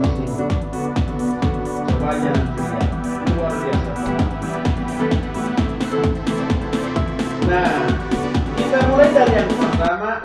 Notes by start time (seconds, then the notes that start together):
Already playing: riser
0.03 D3 F#3 B3 D4 F#4 B4 D5, kick, snare, closed hi-hat
0.15 closed hi-hat
0.27 B3 D4 F#4 B4 E5, open hi-hat
0.38 D3 F#3 B3 D4 F#4, closed hi-hat
0.50 D4, kick, snare, closed hi-hat
0.61 B3 D4 F#4 B4 D5, closed hi-hat
0.72 D3 F#3 B3 F#4, open hi-hat
0.84 B3 D4 F#4 B4 D5, closed hi-hat
0.96 B3 D4 F#4 B4 E5, kick, snare, closed hi-hat
1.07 D3 F#3 B3 F#4, closed hi-hat
1.19 B3 D4 F#4 B4 D5, open hi-hat
1.31 closed hi-hat
1.42 D3 F#3 B3 D4 F#4 B4 D5, kick, snare, closed hi-hat
1.54 closed hi-hat
1.65 B3 D4 F#4 B4 D5, open hi-hat
1.77 closed hi-hat
1.88 E3 G3 B3 E4 G4 B4 E5, kick, snare, closed hi-hat
2.00 closed hi-hat
2.11 B3 E4 G4 B4 F#5, open hi-hat
2.22 E3 G3 B3 G4, closed hi-hat
2.34 kick, snare, closed hi-hat
2.46 B3 E4 G4 B4 E5, closed hi-hat
2.57 E3 G3 B3 G4, open hi-hat
2.69 B3 E4 G4 B4 D5, closed hi-hat
2.81 B3 E4 G4 B4 F#5, kick, snare, closed hi-hat
2.92 E3 G3 B3 G4, closed hi-hat
3.04 B3 E4 G4 B4 D5, open hi-hat
3.15 closed hi-hat
3.26 E3 G3 B3 E4 G4 B4 E5, kick, snare, closed hi-hat
3.38 closed hi-hat
3.50 B3 E4 G4 B4 E5, open hi-hat
3.61 closed hi-hat
3.72 E3 G3 B3 E4 G4 B4 E5, kick, snare, closed hi-hat
3.84 closed hi-hat
3.96 B3 E4 G4 B4 F#5, open hi-hat
4.07 E3 G3 B3 G4, closed hi-hat
4.19 kick, snare, closed hi-hat
4.31 B3 E4 G4 B4 E5, closed hi-hat
4.42 E3 G3 B3 G4, open hi-hat
4.54 B3 E4 G4 B4 D5, closed hi-hat
4.65 B3 E4 G4 B4 F#5, kick, snare, closed hi-hat
4.76 E3 G3 B3 G4, closed hi-hat
4.88 B3 E4 G4 B4 G5, open hi-hat
4.99 E3 G3 B3 E4 G4 A4 B4 F#5, closed hi-hat
5.11 kick, snare, closed hi-hat
5.23 B3 E4 G4 B4 F#5, closed hi-hat
5.34 A2 E3 G3 B3 E4 F#4 G4 B4 F#5, open hi-hat
5.46 closed hi-hat
5.57 C3 E3 A3 C4 E4 A4 C5 E5, kick, snare, closed hi-hat
5.69 closed hi-hat
5.80 C4 E4 A4 C5 F#5, snare, open hi-hat
5.92 C3 E3 A3 E4 A4, closed hi-hat
6.04 kick, snare, closed hi-hat
6.15 C4 E4 A4 C5 E5, closed hi-hat
6.26 C3 E3 A3 E4, snare, open hi-hat
6.38 C4 E4 A4 C5 D5, closed hi-hat
6.50 C4 E4 A4 C5 F#5, kick, snare, closed hi-hat
6.61 C3 E3 A3 E4, closed hi-hat
6.73 C4 E4 A4 C5 D5, snare, open hi-hat
6.84 closed hi-hat
6.95 C3 E3 A3 C4 E4 A4 C5 E5, kick, snare, closed hi-hat
7.08 closed hi-hat
7.19 C4 E4 A4 C5 E5, snare, open hi-hat
7.31 closed hi-hat
7.41 D3 F#3 B3 D4 F#4 B4 D5, kick, snare, closed hi-hat
7.54 closed hi-hat
7.65 B3 D4 F#4 B4 E5, snare, open hi-hat
7.76 D3 F#3 B3 F#4, closed hi-hat
7.88 kick, snare, closed hi-hat
8.00 B3 D4 F#4 B4 D5, closed hi-hat
8.11 D3 F#3 B3 F#4, snare, open hi-hat
8.23 B3 D4 F#4 B4 D5, closed hi-hat
8.34 B3 D4 F#4 B4 E5, kick, snare, closed hi-hat
8.45 D3 F#3 B3 F#4, closed hi-hat
8.57 B3 D4 F#4 B4 D5, snare, open hi-hat
8.69 closed hi-hat
8.80 D3 F#3 B3 D4 F#4 B4 D5, kick, snare, closed hi-hat
8.92 closed hi-hat
9.04 B3 D4 F#4 B4 D5, snare, open hi-hat
9.15 closed hi-hat
9.26 E3 G3 B3 E4 G4 B4 E5, kick, snare, closed hi-hat
9.38 snare, closed hi-hat
9.50 B3 E4 G4 B4 F#5, snare, open hi-hat
9.61 E3 G3 B3 G4, snare, closed hi-hat
9.73 kick, snare, closed hi-hat
9.84 B3 E4 G4 B4 E5, snare, closed hi-hat